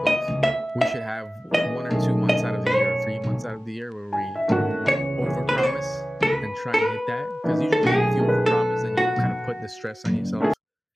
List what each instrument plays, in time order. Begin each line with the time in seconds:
Already playing: fretless electric bass C#2, upright piano E3 B3 C#4 G#4
0.07 hollow-body jazz guitar D#5
0.28 fretless electric bass C#2
0.43 hollow-body jazz guitar E5
0.81 hollow-body jazz guitar E5
1.51 upright piano E3 B3 C#4, hollow-body jazz guitar D#5
1.56 upright piano G#4
1.88 fretless electric bass B1, upright piano D#3 A3 C#4 G#4
2.26 upright piano D#3 A3 C#4 G#4, hollow-body jazz guitar D#5
2.67 hollow-body jazz guitar C#5
3.24 fretless electric bass B1
4.13 upright piano G#5
4.35 upright piano E5
4.48 fretless electric bass G#1, upright piano D#3 A3 C#4 F#4
4.85 fretless electric bass C#2, upright piano E3 B3 C#4 G#4, hollow-body jazz guitar C#5
5.22 upright piano E3 B3 C#4 G#4
5.49 hollow-body jazz guitar B4
5.58 hollow-body jazz guitar C5
5.63 hollow-body jazz guitar C#5
6.20 fretless electric bass C#2, hollow-body jazz guitar B4
6.74 hollow-body jazz guitar B4
7.44 upright piano E3 B3 C#4 D#4
7.72 hollow-body jazz guitar A4
7.80 fretless electric bass B1, upright piano D#3 A3 C#4 G#4
7.87 hollow-body jazz guitar G#4
8.18 upright piano D#3 A3 C#4 A4
8.28 upright piano B4
8.46 hollow-body jazz guitar A4
8.97 hollow-body jazz guitar F#4
9.16 fretless electric bass B1
10.05 fretless electric bass F#1
10.40 upright piano D#3 A3 C#4 G#4